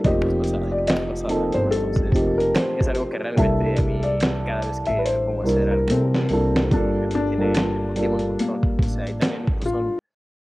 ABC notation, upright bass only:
X:1
M:4/4
L:1/16
Q:"Swing 16ths" 1/4=72
K:Gm
V:1 name="Upright bass" clef=bass
F,,,6- F,,, G,,,3 F,,,2 z4 | C,,6- C,, A,,,3 C,,2 C,2 C,,2 | G,,,8 z2 A,,,2 z2 A,,, z |]